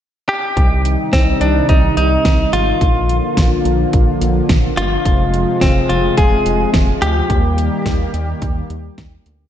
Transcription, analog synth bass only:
0.57 C2
1.13 C2
1.41 C2
1.69 C2
1.97 C2
2.25 C2
2.53 G#1
2.81 A#1
3.37 A#1
3.65 A#1
3.93 A#1
4.21 A#1
4.49 A#1
4.77 G1
5.05 F1
5.62 F1
5.90 F1
6.18 F1
6.46 F1
6.74 F1
7.02 D2
7.30 D#2
7.86 D#2
8.14 D#2
8.42 D#2
8.70 D#2
8.98 D#2
9.26 D2

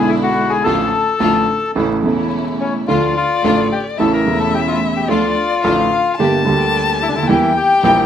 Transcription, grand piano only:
Already playing: B1 B2 D3 G#3 B3 E4
0.66 A1 A2 D3 F3 A3 F4
1.20 A1 A2 D3 F3 A3 F4
1.75 A1 A2 C#3 E3 A3 E4
2.02 E1 E2 C#3 E3 A3 E4
2.88 D2 D3 F3 A3 F4
3.44 A1 A2 D3 F3 A3 F4
3.99 A1 A2 C#3 E3 A3 E4
4.25 E1 E2 C#3 E3 A3
4.29 E4
5.09 D2 D3 F3 A3 F4
5.65 A1 A2 D3 F3 A3 F4
6.19 G1 G2 D3 G3 A#3 G4
6.45 D2 D3 G3 A#3
6.49 G4
7.08 C#2
7.15 D2
7.23 D#2
7.29 E2 E3 G3 A#3 G4
7.83 A#1 A#2 E3 G3 A#3 G4

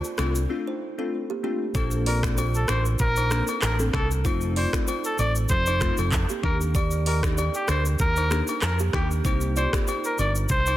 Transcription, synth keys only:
0.18 A3 C4 D4 F4
0.49 A3 C4 D4 F4
0.98 A3 C4 D4 F4
1.43 A3 C4 D4 F4
1.74 A#3 C4 D4 A4
2.23 A#3 C4 D4 A4
3.31 A#3 C4 D4 A4
3.79 A#3 C4 D4 A4
4.24 A3 C4 D#4 F4
4.73 A3 C4 D#4 F4
5.81 A3 C4 D#4 F4
6.43 A#3 D4 D#4 G4
7.23 A#3 D4 D#4 G4
8.31 A#3 D4 D#4 G4
8.93 A#3 D4 D#4 G4
9.24 A#3 C4 D#4 G4
9.73 A#3 C4 D#4 G4

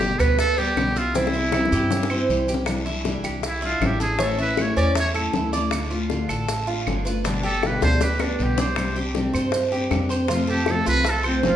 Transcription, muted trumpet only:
Already playing: G4
0.20 B4
0.40 A4
0.58 G4
0.98 F4
1.16 E4
3.48 E4
3.65 F4
3.86 G4
4.02 G#4
4.23 A4
4.41 B4
4.62 C#5
4.77 D5
5.00 C#5
7.45 A4
7.67 B4
7.83 C5
8.03 B4
8.22 D4
8.43 G4
8.60 C5
10.50 G4
10.72 A4
10.88 B4
11.10 A4
11.28 C4
11.48 F4

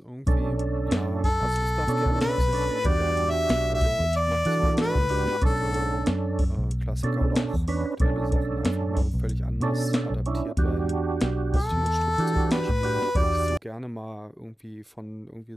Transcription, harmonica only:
1.25 A4
2.21 B4
2.87 D5
3.31 E5
3.75 E5
4.16 D5
4.81 B4
5.45 A4
11.57 A4
12.52 B4
13.17 D5

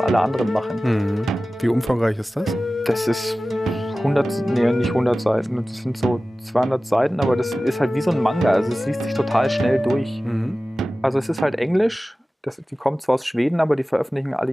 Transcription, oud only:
0.01 A3
0.17 A3
0.26 A3
0.33 A3
0.41 A3
0.47 A3
0.56 A3
0.63 A3
0.70 A3
0.78 A3
0.85 A3
0.92 A3
1.00 A3
1.08 A3
1.16 A3
1.23 A3
1.30 A3
1.37 A3
1.44 A3
1.53 A3
1.60 A3
2.46 A#3
2.91 A3
3.50 A3
3.96 G3
4.48 C#4
4.56 A#3
7.22 A#3
7.67 A3
8.11 A3
8.54 A#3
8.71 C#4
9.15 C#4
9.31 D4
9.45 D4
9.51 C#4
9.58 D4

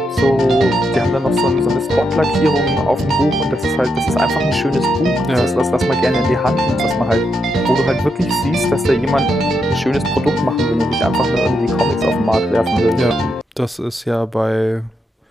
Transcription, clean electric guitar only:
0.18 A#4
0.51 F5
0.61 A#4
0.72 A#5
0.82 A#4
0.94 D5
1.38 A#5
1.58 muted clean electric guitar stroke
1.90 A#4
2.24 A5
2.35 A#4
2.46 A#5
2.56 A#4
2.67 G5
3.11 A#5
3.32 G5
3.64 A#4
3.97 G5
4.08 muted clean electric guitar stroke
4.19 A#5
4.30 A#4
4.40 D#5
4.84 A#5
5.05 D#5
5.38 A4
5.81 A4
5.92 A5
6.03 A4
6.14 F5
6.58 A5
6.79 F5
7.12 A#4
7.44 F5
7.55 A#4
7.65 A#5
7.75 A#4
7.88 D5
8.31 A#5
8.54 D5
8.85 A4
9.18 G5
9.29 A4
9.41 A5
9.51 A4
9.63 A#4
10.06 A5
10.28 A#4
10.59 A#4
10.93 G5
11.15 A#5
11.24 A#4
11.37 D#5
11.80 A#5
12.02 D#5
12.34 A4
12.67 G5
12.78 A4
13.00 A4
13.11 F5

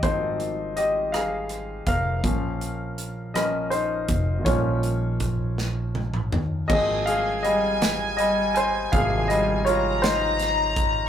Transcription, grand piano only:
Already playing: G4 G#4 D5 D#5
0.03 F3 A#3 C4 D#4 C5
0.77 G4 D#5
1.12 G#4 F5
1.87 A#4 F5
2.23 F3 A#3 C#4
3.34 F3 A#3 C#4 A#4 D#5
3.70 D#4 C5
4.45 F3 A#3 C#4 F4 C#5
6.68 F3 A#3 C4 G#4 D#5
7.06 G#4 F5
7.43 G3 D#5
8.17 G3 D#5
8.55 C5 G#5
8.92 C3 F3 A#3 G#4 F5
9.28 G3 D#5
9.65 F4 C#5
10.02 D#4 C5

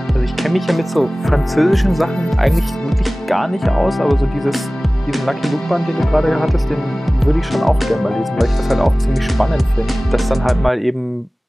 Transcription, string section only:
Already playing: F3 A3 C4 G4
1.28 A4
3.66 E3 G3 C4 G4
8.41 F3 A3 C4 G4

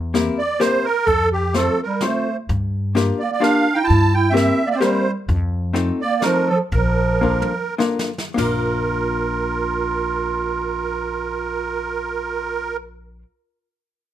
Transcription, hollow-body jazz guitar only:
0.14 A#3 C4 E4 G4 A#4
0.60 A#3 C4 E4 G4 A#4
1.54 A3 C4 F4 A4 C5
2.02 A3 C4 F4 A4 C5
2.95 A#3 D4 F4 G4 A#4
3.40 A#3 D4 F4 G4 A#4
4.33 A#3 C4 E4 G4 A#4
4.80 A#3 C4 E4 G4 A#4
5.73 A3 C4 D#4 F4 A4
6.22 A3 C4 D#4 F4 A4
7.21 A#3 D4 F4 A4 A#4
7.78 A#3 D4 F4 A4 A#4
8.34 A#3 D4 F4 A#4

